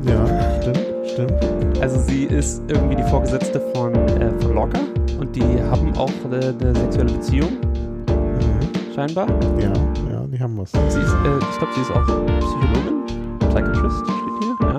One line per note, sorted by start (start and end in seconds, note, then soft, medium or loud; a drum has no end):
0.06 0.63 G1 loud
0.06 1.32 A#2 medium
0.06 1.32 F3 medium
0.06 1.32 G3 medium
0.06 1.33 A3 medium
0.06 1.33 D4 loud
0.06 kick loud
0.06 closed hi-hat medium
0.28 0.40 F5 medium
0.40 0.71 D5 medium
0.40 kick medium
0.40 closed hi-hat medium
0.61 closed hi-hat medium
0.74 1.25 C5 medium
0.74 snare loud
0.74 closed hi-hat medium
1.08 closed hi-hat medium
1.28 1.84 F1 medium
1.28 1.41 D5 medium
1.28 kick medium
1.41 2.66 A#2 loud
1.41 2.66 F3 medium
1.41 2.66 G3 medium
1.41 2.67 A3 medium
1.41 2.67 D4 loud
1.41 closed hi-hat medium
1.62 kick medium
1.75 1.93 C5 medium
1.75 closed hi-hat medium
1.95 2.06 G1 medium
1.95 kick medium
2.08 snare loud
2.08 closed hi-hat medium
2.29 kick medium
2.41 2.69 D1 loud
2.41 closed hi-hat medium
2.74 3.30 G1 loud
2.74 3.68 A#2 loud
2.74 3.68 F3 medium
2.74 3.68 G3 medium
2.74 3.69 A3 medium
2.74 3.69 D4 loud
2.74 kick loud
2.74 closed hi-hat medium
2.94 3.06 F5 medium
3.07 3.38 D5 medium
3.07 kick medium
3.07 closed hi-hat medium
3.28 snare soft
3.28 closed hi-hat medium
3.40 3.92 C5 medium
3.40 snare loud
3.40 closed hi-hat medium
3.75 closed hi-hat medium
3.93 4.50 F1 medium
3.93 4.05 A#2 medium
3.93 4.05 F3 medium
3.93 4.06 G3 medium
3.93 4.06 A3 loud
3.93 4.07 D4 loud
3.93 4.06 D5 medium
3.93 kick medium
4.06 5.32 A#2 medium
4.06 5.32 F3 medium
4.06 5.32 G3 medium
4.06 5.33 A3 medium
4.06 5.33 D4 loud
4.06 kick medium
4.06 closed hi-hat medium
4.41 4.59 A#4 medium
4.41 kick loud
4.41 closed hi-hat medium
4.61 4.72 G1 medium
4.75 snare loud
4.75 closed hi-hat medium
4.96 kick medium
5.08 5.36 D1 medium
5.08 closed hi-hat medium
5.40 5.96 G1 loud
5.40 6.65 A#2 medium
5.40 6.66 F3 medium
5.40 6.66 G3 medium
5.40 6.66 A3 medium
5.40 6.66 D4 loud
5.40 kick loud
5.40 closed hi-hat medium
5.73 kick medium
5.73 closed hi-hat medium
5.95 closed hi-hat medium
6.07 snare loud
6.07 closed hi-hat medium
6.42 closed hi-hat medium
6.62 7.17 F1 medium
6.62 kick medium
6.74 7.99 A#2 loud
6.74 7.99 F3 medium
6.74 8.00 G3 medium
6.74 8.00 A3 medium
6.74 8.00 D4 loud
6.74 closed hi-hat medium
6.95 kick medium
7.08 closed hi-hat medium
7.28 7.39 G1 medium
7.28 kick medium
7.42 snare loud
7.42 closed hi-hat medium
7.63 kick medium
7.75 8.02 D1 medium
7.75 closed hi-hat medium
8.07 8.63 G1 loud
8.07 9.01 A#2 medium
8.07 9.02 F3 medium
8.07 9.02 G3 medium
8.07 9.02 A3 medium
8.07 9.02 D4 loud
8.07 kick loud
8.07 closed hi-hat medium
8.40 kick medium
8.40 closed hi-hat medium
8.62 snare soft
8.62 closed hi-hat medium
8.74 snare loud
8.74 closed hi-hat medium
9.08 closed hi-hat medium
9.26 9.84 F1 medium
9.26 9.38 A#2 medium
9.26 9.39 F3 medium
9.26 9.39 G3 medium
9.26 9.40 A3 medium
9.26 9.40 D4 loud
9.26 kick medium
9.40 10.07 A#2 medium
9.40 10.07 F3 medium
9.40 10.08 G3 medium
9.40 10.08 A3 medium
9.40 10.08 D4 loud
9.40 kick medium
9.40 closed hi-hat medium
9.61 closed hi-hat medium
9.75 kick loud
9.75 closed hi-hat medium
9.95 10.06 G1 medium
9.95 closed hi-hat medium
10.73 11.30 G1 loud
10.73 11.99 A#2 medium
10.73 11.99 F3 medium
10.73 11.99 G3 medium
10.73 12.00 D4 loud
10.73 12.00 A4 medium
10.73 kick loud
10.73 closed hi-hat medium
10.73 crash loud
10.95 11.06 F6 medium
11.07 11.34 F4 medium
11.07 11.34 A4 medium
11.07 11.34 C5 medium
11.07 11.38 D6 medium
11.07 kick medium
11.07 closed hi-hat medium
11.41 12.04 D4 medium
11.41 12.04 A#4 loud
11.41 12.04 D5 loud
11.41 11.91 C6 medium
11.41 snare loud
11.41 closed hi-hat medium
11.75 closed hi-hat medium
11.95 12.50 F1 medium
11.95 12.07 D6 medium
11.95 kick loud
12.07 13.33 A#2 loud
12.07 13.33 F3 medium
12.07 13.33 G3 medium
12.07 13.34 D4 loud
12.07 13.33 A4 medium
12.07 closed hi-hat loud
12.27 12.38 D4 loud
12.27 12.38 F4 medium
12.27 12.38 A#4 loud
12.27 kick loud
12.41 12.59 C6 medium
12.41 closed hi-hat medium
12.61 12.73 G1 medium
12.61 12.88 D4 medium
12.61 12.88 F4 medium
12.61 12.88 A#4 loud
12.61 kick loud
12.75 snare loud
12.75 closed hi-hat medium
13.08 13.36 D1 loud
13.08 closed hi-hat medium
13.41 13.96 G1 loud
13.41 14.34 A#2 loud
13.41 14.35 F3 medium
13.41 14.35 G3 medium
13.41 14.35 A3 medium
13.41 14.36 D4 loud
13.41 kick loud
13.41 closed hi-hat medium
13.61 13.73 F6 medium
13.74 14.05 D6 medium
13.74 kick medium
13.74 closed hi-hat medium
14.07 14.59 C6 medium
14.07 snare loud
14.07 closed hi-hat medium
14.42 closed hi-hat medium
14.60 14.72 F1 medium
14.60 14.71 A#2 medium
14.60 14.72 F3 medium
14.60 14.72 G3 medium
14.60 14.72 A3 loud
14.60 14.72 D4 loud
14.60 14.72 D6 medium
14.60 kick medium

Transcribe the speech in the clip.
Mhm. Ja, stimmt, stimmt. Also sie ist irgendwie die Vorgesetzte von, äh, von Lorca und die haben auch äh, eine sexuelle Beziehung, Mhm. scheinbar. Ja, ja, die haben was. Und sie ist, äh, ich glaube, sie ist auch Psychologin, Psychiatrist steht hier, ja.